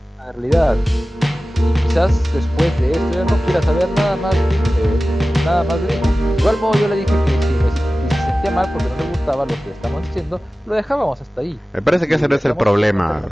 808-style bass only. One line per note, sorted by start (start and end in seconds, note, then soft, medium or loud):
0.53 0.83 G1 loud
1.56 3.83 D2 medium
3.81 4.29 F1 medium
4.32 6.01 D2 medium
6.04 6.35 G1 medium
7.07 9.34 D2 medium
9.33 9.80 F1 medium
9.84 11.05 D2 medium
11.05 11.53 C2 loud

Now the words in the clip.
la realidad. Y quizás después de esto ya no quiera saber nada más de, eh, nada más de mí. Igual modo yo le dije que si me si- que se sentía mal porque no le gustaba lo que estamos haciendo, lo dejábamos hasta ahí. Me parece que ese no es el problema.